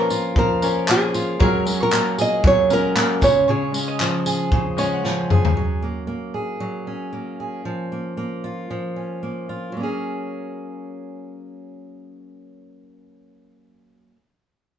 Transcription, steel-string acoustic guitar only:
0.00 0.36 F3 medium
0.00 0.89 A#3 medium
0.00 0.62 C#4 medium
0.11 1.14 F4 medium
0.37 1.40 F3 medium
0.63 1.65 C#4 medium
0.89 1.46 A#3 medium
1.15 1.46 F4 medium
1.40 2.42 F#3 medium
1.66 2.70 C#4 medium
1.92 2.95 A#3 medium
2.18 4.26 G#4 medium
2.44 3.28 F#3 medium
2.70 3.74 C#4 medium
2.96 3.28 A#3 medium
3.21 3.48 C#3 medium
3.49 4.52 C#3 medium
3.75 4.78 C#4 medium
4.00 5.03 F3 medium
4.26 5.31 G#4 medium
4.53 5.63 C#3 medium
4.78 6.87 C#4 medium
5.05 5.56 F3 medium
5.31 5.85 G#4 medium
5.57 6.59 F#3 medium
5.82 6.07 A#3 soft
6.07 7.12 A#3 medium
6.34 7.39 G#4 medium
6.60 7.65 F#3 medium
6.87 8.96 C#4 medium
7.13 7.92 A#3 medium
7.40 7.71 G#4 soft
7.65 8.69 F3 medium
7.92 8.17 A#3 soft
8.17 9.22 A#3 medium
8.44 9.48 F4 medium
8.70 9.72 F3 medium
8.96 9.80 C#4 soft
9.23 9.76 A#3 soft
9.49 9.81 F4 medium
9.72 14.11 F#3 medium
9.77 14.16 A#3 medium
9.77 14.19 C#4 medium
9.83 14.22 G#4 medium

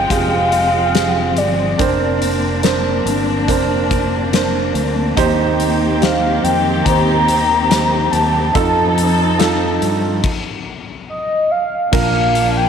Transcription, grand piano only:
0.00 0.10 F4 medium
0.00 0.11 G4 medium
0.00 0.11 G#4 medium
0.10 0.90 F4 medium
0.10 0.91 G4 medium
0.10 0.91 G#4 medium
0.94 1.75 F4 medium
0.94 1.75 G4 soft
0.94 1.75 G#4 medium
1.78 2.59 D4 medium
1.78 2.59 A#4 medium
1.78 2.60 C5 medium
2.63 3.44 D4 medium
2.63 3.44 A#4 medium
2.63 3.44 C5 medium
3.47 4.28 D4 medium
3.47 4.29 A#4 medium
3.47 4.29 C5 medium
4.32 5.13 D4 medium
4.32 5.13 A#4 medium
4.32 5.14 C5 medium
5.17 6.40 D#3 medium
5.17 5.97 D#4 loud
5.17 5.98 G4 medium
5.17 5.98 C5 loud
6.01 6.81 D#4 medium
6.01 6.82 G4 medium
6.01 6.82 C5 medium
6.85 7.66 D#4 medium
6.85 7.66 G4 medium
6.85 7.67 C5 medium
7.70 8.51 D#4 medium
7.70 8.51 G4 medium
7.70 8.51 C5 medium
8.54 9.35 D#4 medium
8.54 9.35 F4 medium
8.54 9.35 A4 medium
9.38 10.19 D#4 medium
9.38 10.19 F4 medium
9.38 10.20 A4 medium
11.91 12.69 A#2 medium
11.91 12.69 D4 medium
11.91 12.69 F4 medium
11.91 12.69 A#4 medium

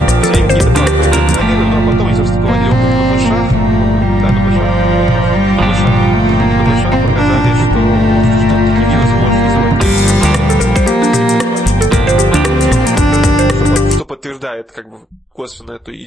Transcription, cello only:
1.39 2.14 A3 medium
2.46 2.73 A#3 medium
2.71 3.26 C4 medium
3.24 3.50 A#3 medium
3.51 4.04 A3 medium
4.02 4.57 G3 medium
4.55 5.36 F3 medium
5.34 5.60 G3 medium
5.60 5.70 G3 medium
5.68 5.78 F3 medium
5.76 6.14 G3 medium
6.13 6.41 A3 medium
6.40 6.65 A#3 medium
6.66 6.77 A#3 medium
6.92 7.04 C4 medium
7.18 7.57 D4 loud
7.72 8.77 A3 medium
8.76 9.28 A#3 loud
9.28 9.67 A#3 medium
9.81 10.88 G3 loud
10.86 11.65 A#3 loud
12.45 12.86 C4 medium
12.85 12.96 A#3 medium
12.95 13.75 D4 loud

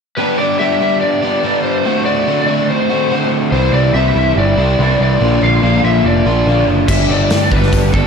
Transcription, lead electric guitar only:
0.17 0.37 B4 medium
0.38 0.58 D5 medium
0.59 1.00 E5 medium
1.01 1.62 D5 medium
1.63 2.05 C5 medium
2.05 2.46 D5 medium
2.47 2.69 D5 medium
2.70 3.28 C5 medium
3.52 3.73 C5 medium
3.73 3.94 D5 medium
3.94 4.37 E5 medium
4.38 5.01 D5 medium
5.02 5.43 D5 medium
5.44 5.84 F5 medium
5.85 6.06 E5 medium
6.06 6.64 D5 medium
6.89 7.10 E5 medium
7.11 7.53 D5 medium
7.52 7.93 B4 medium
7.93 8.07 A4 medium

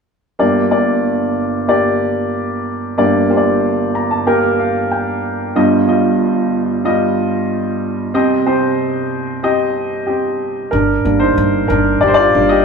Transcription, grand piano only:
0.39 2.94 G1 soft
0.39 2.94 G2 soft
0.39 0.69 A#3 medium
0.39 0.69 G4 medium
0.39 0.69 D5 medium
0.71 1.61 A#3 soft
0.71 1.62 G4 soft
0.71 1.62 D5 medium
1.68 2.88 A#3 medium
1.68 2.89 G4 medium
1.68 2.89 D5 medium
2.98 5.52 G1 medium
2.98 5.52 G2 medium
2.98 3.28 A#3 medium
2.98 3.28 G4 medium
2.98 3.28 D5 medium
3.30 4.20 A#3 medium
3.30 4.20 G4 soft
3.30 3.37 C5 soft
3.37 4.24 D5 medium
3.95 4.10 A#5 medium
4.11 4.26 A5 medium
4.27 5.47 A#3 medium
4.27 5.47 G4 medium
4.27 5.47 A#4 medium
4.27 4.57 G5 soft
4.59 4.89 F5 medium
4.91 5.52 G5 soft
5.56 8.11 G1 medium
5.56 8.11 G2 medium
5.56 5.86 G3 medium
5.56 5.86 F4 medium
5.56 5.86 D#5 medium
5.88 6.78 G3 medium
5.88 6.79 F4 soft
5.88 6.79 D#5 medium
6.85 8.05 G3 medium
6.85 8.05 F4 medium
6.85 8.06 D#5 medium
8.14 10.69 C2 medium
8.14 10.69 C3 medium
8.14 8.45 C4 medium
8.14 8.45 G4 medium
8.14 8.45 D#5 medium
8.46 9.37 C4 medium
8.46 9.37 G4 medium
8.46 9.37 C5 medium
9.43 10.07 C4 medium
9.43 10.05 G4 medium
9.43 10.64 D#5 medium
10.07 10.69 C4 soft
10.07 10.74 G4 medium
10.71 11.04 D4 medium
10.71 11.22 A#4 medium
11.05 11.98 G3 soft
11.05 11.98 A#3 soft
11.05 11.69 D4 soft
11.20 11.67 D#4 medium
11.20 11.71 C5 medium
11.68 11.78 D4 medium
11.68 11.75 A#4 medium
12.01 12.10 G4 medium
12.01 12.08 D5 medium
12.08 12.16 C5 medium
12.14 12.49 F4 medium
12.14 12.47 D5 medium
12.34 12.64 G3 soft
12.34 12.64 A#3 soft
12.34 12.64 D4 soft
12.49 12.64 G4 medium
12.49 12.64 D#5 medium

